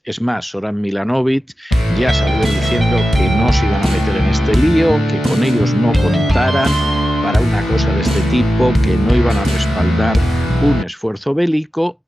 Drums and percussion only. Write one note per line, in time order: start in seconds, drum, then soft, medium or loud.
1.72 kick loud
1.72 open hi-hat soft
2.42 snare loud
2.42 open hi-hat soft
2.61 snare soft
3.12 kick medium
3.12 open hi-hat soft
3.48 kick medium
3.83 snare medium
3.83 open hi-hat soft
4.54 kick loud
4.54 open hi-hat medium
5.24 snare medium
5.24 open hi-hat soft
5.43 snare soft
5.94 kick medium
5.94 open hi-hat soft
6.30 kick medium
6.64 snare medium
6.64 open hi-hat soft
7.34 kick loud
7.34 open hi-hat soft
8.05 snare loud
8.05 open hi-hat soft
8.75 kick medium
8.75 open hi-hat soft
9.10 kick medium
9.29 snare soft
9.45 snare medium
9.45 open hi-hat soft
10.15 kick loud
10.15 open hi-hat medium